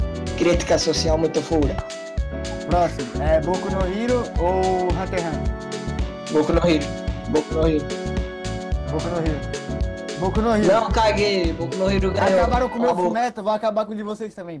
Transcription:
Already playing: G3 B3 D4 E4 G4
0.00 E2 D5, kick, shaker
0.13 G3 B3 D4 F#4, shaker
0.26 E1 C#5, open hi-hat, shaker
0.42 muted fingered electric bass stroke, shaker
0.53 D2, kick, snare, shaker
0.69 E1, shaker
0.81 B4, open hi-hat, shaker
0.95 E2 G3 B3 D4 F#5, open hi-hat, shaker
1.08 A2 G4, kick, shaker
1.24 shaker
1.36 open hi-hat, shaker
1.51 E1, shaker
1.62 E5, kick, snare, shaker
1.78 B1, shaker
1.90 open hi-hat, shaker
2.06 shaker
2.17 D2 F#3 C#5 F#5 C#6, kick, shaker
2.31 F#3 A3 C#4 E4
2.45 A1, open hi-hat, shaker
2.60 shaker
2.71 A1, kick, snare, shaker
2.87 A1, shaker
2.99 open hi-hat, cowbell, shaker
3.14 D2 F#3 A3 C#4 F#4, shaker
3.27 C#5, kick, shaker
3.42 A1, shaker
3.54 F#3 A3 C#4 F#4, open hi-hat, cowbell, shaker
3.69 D2, shaker
3.81 kick, snare, shaker
4.08 A1 F#3 A3 C#4 F#4, open hi-hat, shaker
4.24 shaker
4.35 D2 B4, kick, shaker
4.50 F#3 A3 C#4 E4
4.63 A1, open hi-hat, shaker
4.78 muted fingered electric bass stroke, shaker
4.90 A1 A4, kick, snare, shaker
5.05 A1, shaker
5.17 open hi-hat, cowbell, shaker
5.32 D2 C#3 F#3 A3 E4, shaker
5.44 A4, kick, shaker
5.60 shaker
5.72 open hi-hat, cowbell, shaker
5.87 D2, shaker
5.98 D5, kick, snare, shaker
6.27 open hi-hat, shaker
6.42 shaker
6.53 D2 C#5, kick, shaker
6.68 F#3 A3 C#4 E4
6.81 A1, open hi-hat, shaker
6.97 shaker
7.08 A1, kick, snare, shaker
7.23 A1, shaker
7.36 open hi-hat, cowbell, shaker
7.50 D2 F#3 A3 C#4 F#4, shaker
7.63 C#5, kick, shaker
7.78 A1, shaker
7.90 F#3 A3 C#4 F#4, open hi-hat, cowbell, shaker
8.05 D2, shaker
8.17 kick, snare, shaker
8.44 A1 F#3 A3 C#4 F#4, open hi-hat, shaker
8.60 shaker
8.72 D2 D5, kick, shaker
8.86 C#3 F#3 A3 E4, shaker
8.99 A1, open hi-hat, shaker
9.15 muted fingered electric bass stroke, shaker
9.26 A1 C#5, kick, snare, shaker
9.42 A1, shaker
9.53 open hi-hat, cowbell, shaker
9.68 D2 F#3 A3 C#4 E4, shaker
9.81 F#2 C#5, kick, shaker
9.97 shaker
10.09 open hi-hat, cowbell, shaker
10.23 A1, shaker
10.35 D5, kick, snare, shaker
10.51 A1
10.62 F#3 A3 C#4 F#4, open hi-hat, shaker
10.79 shaker
10.90 C2 B4 E5, kick, shaker
11.04 G3 B3 D4 E4
11.17 C3, open hi-hat, shaker
11.33 shaker
11.44 G2, kick, snare, shaker
11.60 C3, shaker
11.72 open hi-hat, cowbell, shaker
11.87 C2 G3 B3 D4 G4, shaker
11.99 B4, kick, shaker
12.14 G2, shaker
12.26 G3 B3 D4 G4, open hi-hat, cowbell, shaker
12.42 C2, shaker
12.53 kick, snare, shaker

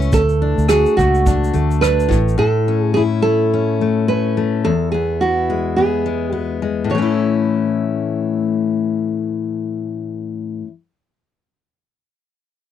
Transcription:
Already playing: C#2 A3 C#4 E4
0.02 shaker
0.12 D2 A4, kick, shaker
0.29 shaker
0.42 D4
0.58 D2, shaker
0.69 F#4 G#4, cross-stick, shaker
0.86 shaker
0.97 C#2 A3 F#4, kick, shaker
1.15 shaker
1.26 D4, kick, shaker
1.44 shaker
1.53 D2 A3, shaker
1.71 shaker
1.81 D4 B4, cross-stick, shaker
2.00 shaker
2.09 A1 A2, kick, shaker
2.28 shaker
2.38 A2 A4
2.68 C#4
2.81 G#4
2.94 E4 G#4
3.22 A3 A4
3.53 C#4
3.81 A3
4.08 C#4 B4
4.37 A3
4.64 E2 A4
4.92 B3 G#4
5.21 E4 F#4
5.50 G#3
5.76 B3 G#4
6.06 G#3
6.32 B3 F#4
6.62 G#3
6.84 A2
6.90 E3 C#5
6.95 A3 C#4
7.02 E4

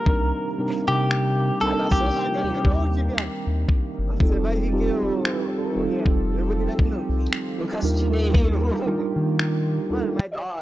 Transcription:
Already playing: G3 A#4
0.06 C2 C3 D#3 G3 A#3 C4 D4 D#4 A#4, kick
0.58 C3 G3 C4 D4 D#4 A#4
0.88 C3 G4
1.11 finger snap
1.61 C2 G3 C4 D4 D#4 A4 A#4
1.91 C2 G4, kick
2.44 D#2
2.65 D#2, kick
3.17 D#2, finger snap
3.47 D#2
3.69 kick
3.99 G1
4.20 F1 F3 G3 C4 D#4 F4 G4 A4, kick
4.72 G3 C4 D#4 F4 G4
5.02 F1
5.25 finger snap
5.75 F1 G3 C4 D#4 F4 A4
6.06 F1, kick
6.79 C2, kick
7.09 C2
7.33 finger snap
7.82 D#2 D#3 G3 A#3 D4 D#4 F4 A#4
8.34 kick
8.85 D#3 G3 D4 D#4 F4 A#4
9.16 D#3
9.39 finger snap
9.89 D#2 G3 D4 D#4 F4 A4

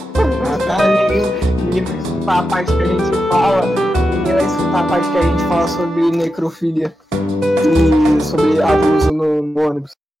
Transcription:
Already playing: F#3 C4 E4 A4
0.14 A1 F#3 C5, pandeiro, shaker, surdo
0.31 C4 E4 A4, pandeiro, shaker
0.45 B4, pandeiro, shaker
0.50 A4
0.56 B4
0.60 C5, pandeiro, shaker
0.77 B1 B2 A3 D#4 G4 D#5, pandeiro, shaker, surdo
0.95 pandeiro, shaker
1.08 A3 D#4 G4 B4, pandeiro, surdo
1.24 pandeiro, shaker
1.41 B1 F#3, pandeiro, shaker, surdo
1.57 A3 D#4 G4, pandeiro, shaker
1.72 pandeiro
1.86 D#2 G3 D4 F#4, pandeiro, shaker
2.04 E2 E3, pandeiro, shaker, surdo
2.21 pandeiro, shaker
2.35 G3 D4 F#4, pandeiro
2.50 pandeiro, shaker
2.67 E2 B2 A4, pandeiro, shaker, surdo
2.84 G3 D4 F#4, pandeiro, shaker
2.99 G4, pandeiro, shaker
3.12 A4, pandeiro, shaker
3.31 B1 E3 G3 D4 F#4, pandeiro, shaker, surdo
3.48 pandeiro, shaker
3.62 G3 D4 F#4 B4, pandeiro
3.76 G4, pandeiro, shaker
3.94 E2 B2 F#4, pandeiro, shaker, surdo
4.12 G3 D4 F#4, pandeiro, shaker
4.25 E4, pandeiro, shaker
4.39 B1 G3 D4 F#4, pandeiro, shaker
4.58 E2 E3 G3 D4 F#4, pandeiro, shaker, surdo
4.75 pandeiro, shaker
4.88 G3 D4 F#4, pandeiro
5.03 pandeiro, shaker
5.21 E2 B2, pandeiro, shaker, surdo
5.38 G3 D4 F#4, pandeiro, shaker
5.52 pandeiro
5.67 pandeiro, shaker
7.11 G2 F#3 B3 D4, pandeiro, tamborim, shaker, surdo
7.29 pandeiro, shaker
7.42 B4, pandeiro, shaker
7.56 F#3 B3 D4, pandeiro, tamborim, shaker
7.75 D3 G3, pandeiro, shaker, surdo
7.92 pandeiro, tamborim, shaker
8.05 D2 F#3 B3 D4, pandeiro, tamborim, shaker
8.20 pandeiro, shaker
8.38 G2 A4, pandeiro, shaker, surdo
8.55 pandeiro, shaker
8.68 F#3 B3 D4 G4, pandeiro, tamborim, shaker, surdo
8.83 pandeiro, tamborim, shaker
9.01 G2 D3, pandeiro, shaker, surdo

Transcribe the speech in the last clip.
Ah, tá, ninguém, ninguém vai escutar a parte que a gente fala. Ninguém vai escutar a parte que a gente fala sobre necrofilia e sobre abuso no, no ônibus.